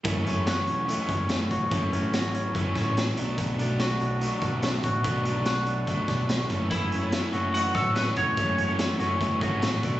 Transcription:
<<
  \new Staff \with { instrumentName = "Lead electric guitar" } { \time 4/4 \key fis \minor \tempo 4 = 144 r1 | r1 | r1 | r1 |
e'4. r8 fis'8 a'8 b'8 cis''8~ | cis''4 r2. | }
  \new Staff \with { instrumentName = "Clean electric guitar" } { \time 4/4 \key fis \minor fis,8 cis'8 fis'8 cis'8 a8 cis'8 a8 fis'8 | fis,8 cis'8 fis'8 cis'8 a8 cis'8 a8 b,8 | b,8 d'8 fis'8 d'8 a8 d'8 a8 fis'8 | b,8 d'8 fis'8 d'8 a8 d'8 a8 fis,8 |
fis,8 cis'8 a8 fis'8 a8 fis'8 a8 fis'8 | fis,8 cis'8 a8 fis'8 a8 fis'8 a8 b,8 | }
  \new Staff \with { instrumentName = "Overdriven electric guitar" } { \time 4/4 \key fis \minor <fis, cis e a cis'>8 <e a cis'>4. <cis e a cis'>2 | <fis, cis e a cis'>8 <e a cis'>4. <cis e a cis'>4. <b, fis a d'>8~ | <b, fis a d'>8 <fis a d'>4. <b, fis a d'>2 | <b, fis a d'>8 <fis a d'>4. <b, fis a d'>4. <fis, cis e a cis'>8 |
<cis e a cis'>8. <e a cis'>8. <cis e a cis'>4 <fis, cis e a cis'>8. <e a cis'>8. | <cis e a cis'>8. <e a cis'>8. <cis e a cis'>4 <fis, cis e a cis'>8. <e a cis'>16 <b, fis a d'>8 | }
  \new Staff \with { instrumentName = "Picked electric bass" } { \clef bass \time 4/4 \key fis \minor fis,,8 fis,,4 e,,8. r16 fis,,4 e,,8 | fis,,8. gis,,4~ gis,,16 fis,,8 a,,4 b,,8~ | b,,8 b,,4 b,,8. r16 b,,4 a,,8 | b,,8. b,,4~ b,,16 cis,8 b,,4 fis,,8 |
fis,,4~ fis,,16 r16 fis,,4 a,,4 e,,8 | fis,,4~ fis,,16 r16 fis,,4 gis,,8 a,,8 b,,8 | }
  \new DrumStaff \with { instrumentName = "Drums" } \drummode { \time 4/4 <hh bd>8 hh8 <hh sn>8 hh8 hh8 <hh bd>8 <hh sn>8 <hh bd>8 | <hh bd>8 hh8 <hh sn>8 hh8 <hh bd>8 <hh bd sn>8 <hh sn>8 hh8 | <hh bd>8 hh8 <hh sn>8 hh8 hh8 <hh bd>8 <hh sn>8 <hh bd>8 | <hh bd>8 hh8 <hh sn>8 hh8 <hh bd>8 <hh bd sn>8 <hh sn>8 <hh bd>8 |
<hh bd>8 hh8 <hh sn>8 hh8 hh8 <hh bd sn>8 <hh sn>8 <hh bd>8 | <hh bd>8 hh8 <hh sn>8 hh8 <hh bd>8 <hh bd>8 <hh sn>8 <hh bd>8 | }
>>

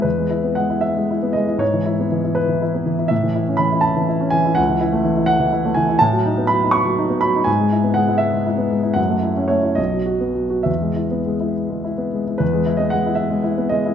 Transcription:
<<
  \new Staff \with { instrumentName = "Grand piano" } { \time 6/8 \key e \major \tempo 4. = 79 b'4 fis''8 e''4 dis''8 | cis''4. b'4. | e''4 b''8 a''4 gis''8 | fis''4. fis''4 gis''8 |
a''4 b''8 cis'''4 b''8 | gis''4 fis''8 e''8 r4 | fis''4 cis''8 dis''4. | e''4. r4. |
b'8. dis''16 fis''8 e''4 dis''8 | }
  \new Staff \with { instrumentName = "Grand piano" } { \time 6/8 \key e \major e,16 gis16 e'16 b16 gis16 e'8 gis16 e'16 b16 gis16 e'16 | gis,16 e16 e'16 b16 e16 e'8 e16 e'16 b16 e16 e'16 | a,16 e16 e'16 cis'16 e16 e'8 e16 e'16 cis'16 e16 e'16 | cis,16 e16 e'16 a16 e16 e'8 e16 e'16 a16 e16 e'16 |
a,16 fis16 dis'16 b16 fis16 dis'8 fis16 dis'16 b16 fis16 dis'16 | gis,16 gis16 e'16 b16 gis16 e'8 gis16 e'16 b16 gis16 e'16 | fis,16 a16 e'16 cis'16 a16 e'16 b,,16 fis16 fis'16 b16 fis16 fis'16 | e,16 gis16 e'16 b16 gis16 e'8 gis16 e'16 b16 gis16 e'16 |
e,16 gis16 e'16 b16 gis16 e'8 gis16 e'16 b16 gis16 e'16 | }
>>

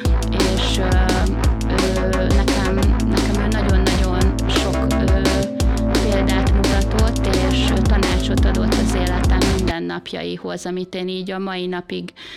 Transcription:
<<
  \new Staff \with { instrumentName = "Analog synth pad" } { \time 4/4 \key a \minor \tempo 4 = 173 << { b'1~ | b'1 | d''1~ | d''1~ |
d''1~ | d''1 | b'1 | } \\ { <a c'>1~ | <a c'>1~ | <a c'>1~ | <a c'>1~ |
<a c'>1~ | <a c'>1~ | <a c'>1 | } >> }
  \new Staff \with { instrumentName = "Wobble bass" } { \clef bass \time 4/4 \key a \minor a,,2~ a,,8 a,,4 a,,8~ | a,,4 r2. | a,,2~ a,,8 a,,4 a,,8~ | a,,4 r2. |
a,,2~ a,,8 a,,4 a,,8~ | a,,4 b,,4. a,,8 r4 | a,,2~ a,,8 a,,4 a,,8 | }
  \new Staff \with { instrumentName = "Wobble bass" } { \clef bass \time 4/4 \key a \minor r1 | r4 a,,4 a,,4. a,,8 | r1 | r4 c,2~ c,8 r8 |
r1 | r2. a,,4 | r1 | }
  \new DrumStaff \with { instrumentName = "Drums" } \drummode { \time 4/4 <hh bd>8 hh8 <hh sn>8 hh8 hh8 <hh bd>8 <hh sn>16 bd16 hh8 | <hh bd>8 hh8 <hh sn>8 hh8 hh8 <hh bd sn>8 <hh sn>8 hh8 | <hh bd>8 hh8 <hh sn>8 hh8 hh8 <hh bd>8 <hh sn>16 bd16 hh8 | <hh bd>8 hh8 <hh sn>8 hh8 hh8 <hh bd>8 <hh sn>8 hh8 |
<hh bd>8 hh8 <hh sn>8 hh8 hh8 <hh bd>8 <hh sn>16 bd16 hh8 | <hh bd>16 hh16 hh16 hh16 <hh sn>8 hh8 hh16 hh16 <hh bd>8 <hh sn>16 <hh bd>16 hh8 | <hh bd>8 hh8 <hh sn>8 hh8 hh8 <hh bd>8 <hh sn>16 bd16 hh16 sn16 | }
>>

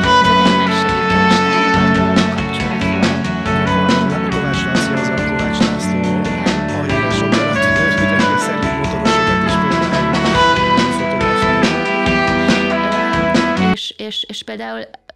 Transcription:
<<
  \new Staff \with { instrumentName = "Violin section" } { \time 4/4 \key e \dorian \tempo 4 = 140 b''8 b''4 a''2~ a''8~ | a''2. r4 | r1 | r1 |
r1 | r2. e''8 fis''8 | b''8 b''4 r8 a''4 g''4 | g''4 g''8 e''4. e''8 fis''8 | }
  \new Staff \with { instrumentName = "Trumpet" } { \time 4/4 \key e \dorian b'8 b'4 a'2~ a'8~ | a'2. r4 | a'8 b'8.~ b'32 b'32 a'8 fis'4. d'8~ | d'4. r2 r8 |
g'4 d''8 cis''4. b'8 a'8~ | a'8 r8 a'4 e'4 e'8 fis'8 | b'8 b'4 r8 a'4 g'4 | g'4 g'8 e'4. e'8 fis'8 | }
  \new Staff \with { instrumentName = "Clean electric guitar" } { \time 4/4 \key e \dorian fis,8 a8 cis'8 e'16 fis'16 b16 cis'16 fis'8 b16 cis'16 e'16 fis'16 | fis,8 a8 cis'8 fis'8 b16 cis'16 e'16 fis'16 cis'8 fis'8 | <fis, cis'>8 fis8 a8 cis'8 fis8 cis'8 a8 fis8 | <d d'>8 fis8 a8 d'8 fis8 d'8 a8 fis8 |
<a, e'>8 g8 d'8 e'8 g8 e'8 d'8 g8 | <d e'>8 fis8 a8 e'8 fis8 e'8 a8 fis8 | e8 g8 b8 e'8 b8 e'8 b8 e'8 | e8 g8 b8 e'8 b8 e'8 b8 fis8 | }
  \new Staff \with { instrumentName = "Steel-string acoustic guitar" } { \time 4/4 \key e \dorian <fis, cis fis a cis'>8 <fis a cis'>8 <cis fis a cis'>4. <fis a cis'>8 <cis fis a cis'>8 <fis a cis'>8 | <fis, cis fis a cis'>8 <fis a cis'>8 <cis fis a cis'>4. <fis a cis'>8 <cis fis a cis'>8 <fis a cis'>8 | <fis, cis fis a cis'>8 <fis a cis'>8 <fis, cis fis a cis'>8 <fis a cis'>8 <cis fis a cis'>8 <fis a cis'>8 <fis, cis fis a cis'>4 | <d fis a d'>8 <fis a d'>8 <d fis a d'>8 <fis a d'>8 <d fis a d'>8 <fis a d'>8 <d fis a d'>4 |
<a, d g d' e'>8 <g d' e'>8 <a, d g d' e'>8 <g d' e'>8 <d g d' e'>8 <g d' e'>8 <a, d g d' e'>4 | <d fis a e'>8 <fis a e'>8 <d fis a e'>8 <fis a e'>8 <d fis a e'>8 <fis a e'>8 <d fis a e'>4 | <e g b e'>8 <g b e'>8 <e g b e'>4. <g b e'>8 <e g b e'>8 <g b e'>8 | <e g b e'>8 <g b e'>8 <e g b e'>4. <g b e'>8 <e g b e'>8 <a cis' fis'>8 | }
  \new Staff \with { instrumentName = "Fingered electric bass" } { \clef bass \time 4/4 \key e \dorian fis,8 fis,4.~ fis,16 r16 fis,4 r8 | fis,8 fis,4.~ fis,16 r16 fis,4 e,8 | fis,8 fis,4 e,8 cis,8 e,4 r8 | d,8 d,4 fis,4 e,8 d,8 g,,8 |
a,,8 a,,4 g,,8 e,8 g,4 r8 | d,8 d,4 fis,4 e,8 d,8 d,8 | e,8 e,4.~ e,16 r16 e,4 r8 | e,8 e,4.~ e,16 r16 e,4 fis,8 | }
  \new DrumStaff \with { instrumentName = "Drums" } \drummode { \time 4/4 <bd cymr>8 <bd cymr>8 <cymr sn>8 cymr8 <bd cymr>8 <bd cymr>8 <cymr sn>8 cymr8 | <bd cymr>8 <bd cymr>8 <cymr sn>8 <bd cymr>8 <bd cymr>8 <bd cymr>8 <cymr sn>8 cymr8 | <hh bd>8 <hh bd>8 <hh sn>8 hh8 <hh bd>8 <hh bd>8 <hh sn>8 hh8 | <hh bd>8 <hh bd>8 <hh sn>8 hh8 hh8 <hh bd>8 <hh sn>8 hh8 |
<hh bd>8 <hh bd>8 <hh sn>8 hh8 <hh bd>8 <hh bd>8 <hh sn>8 hh8 | <hh bd>8 <hh bd>8 <hh sn>8 <hh bd>8 <bd sn>8 sn16 sn16 sn8 sn16 sn16 | <cymc bd>8 <bd cymr>8 <cymr sn>8 cymr8 <bd cymr>8 <bd cymr>8 <cymr sn>8 cymr8 | <bd cymr>8 <bd cymr>8 <cymr sn>8 cymr8 cymr8 <bd cymr>8 <cymr sn>8 cymr8 | }
>>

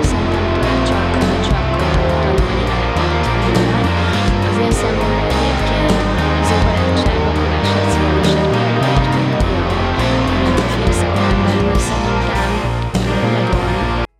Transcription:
<<
  \new Staff \with { instrumentName = "Overdriven electric guitar" } { \time 4/4 \key bes \major \tempo 4 = 102 <f, c f a c'>8 <f a c'>8 <c f a c'>8 <f a c'>4 <f a c'>8 <c f a c'>4 | <bes, f bes d'>8 <f bes d'>8 <bes, f bes d'>8 <f bes d'>4 <f bes d'>8 <bes, f bes d'>4 | <aes, ees aes c' ees'>8 <aes c' ees'>8 <ees aes c' ees'>8 <aes c' ees'>4 <aes c' ees'>8 <ees aes c' ees'>4 | <ees g bes ees'>8 <g bes ees'>8 <ees g bes ees'>8 <g bes ees'>4 <g bes ees'>8 <ees g bes ees'>4 |
<f, c f a c'>8 <f a c'>8 <c f a c'>8 <f a c'>8 <bes, f bes d'>8 <f bes d'>8 <bes, f bes d'>4 | <bes, f bes d'>8 <bes, f bes d'>16 <f bes d'>16 <bes, f bes d'>16 <f bes d'>8. r16 <f bes d'>16 <bes, f bes d'>8 <bes, f bes d'>16 <f bes d'>16 <bes, f bes d'>16 <f bes d'>16 | }
  \new Staff \with { instrumentName = "Picked electric bass" } { \clef bass \time 4/4 \key bes \major f,,4 bes,,8 f,,8 f,,8 c,8 ees,4 | bes,,4 ees,8 bes,,8 bes,,8 f,8 g,4 | aes,,4 c,8 aes,,8 aes,,8 ees,8 f,4 | ees,4 g,8 ees,8 ees,8 bes,8 c4 |
f,,4 bes,,8 f,,8 bes,,8 f,8 g,4 | bes,,8 bes,,8 bes,,8 bes,,8 bes,,8 bes,8 bes,,8 bes,,8 | }
  \new DrumStaff \with { instrumentName = "Drums" } \drummode { \time 4/4 <cymc bd>8 cymc8 cymc8 cymc8 <cymc sn>8 <cymc bd>8 cymc16 bd16 cymc8 | <cymc bd>8 cymc8 cymc8 cymc16 sn16 <cymc sn>8 cymc8 cymc16 bd16 cymc8 | <cymc bd>8 cymc8 cymc8 cymc8 <cymc sn>8 cymc8 cymc16 bd16 cymc8 | <cymc bd>8 cymc8 cymc8 cymc8 <cymc sn>8 cymc8 cymc16 bd16 cymc8 |
<cymc bd>8 cymc8 cymc8 cymc16 sn16 <cymc sn>8 <cymc bd>8 cymc16 bd16 sn16 tomfh16 | <cymc bd>8. sn16 hho4 <hho sn>4 <hho bd>4 | }
>>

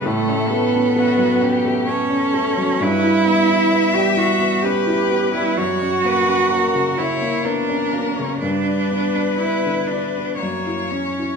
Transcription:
<<
  \new Staff \with { instrumentName = "Violin" } { \time 3/4 \key fis \phrygian \tempo 4 = 64 a'4 fis'8 g'8 a'4 | b'8 e''4. b'4 | cis''8 b'8 ais'8 cis''8 ais'4 | b'2 cis''4 | }
  \new Staff \with { instrumentName = "Cello" } { \time 3/4 \key fis \phrygian a8 b4. cis'4 | e'4~ e'16 g'16 fis'8 g'8. e'16 | fis'4. e'8 d'8. cis'16 | d'4 e'8 d'8 ais8 cis'8 | }
  \new Staff \with { instrumentName = "Grand piano" } { \time 3/4 \key fis \phrygian a,16 cis'16 a16 cis'16 a16 fis16 cis'16 a16 b16 cis'16 a16 fis16 | g,16 e'16 b16 e'16 b16 g16 e'16 b16 cis'16 e'16 b16 g16 | fis,16 cis'16 ais16 cis'16 ais16 cis16 cis'16 ais16 b16 cis'16 ais16 cis16 | g,16 d'16 b16 d'16 b16 d16 d'16 b16 fis,16 e'16 cis'16 e'16 | }
>>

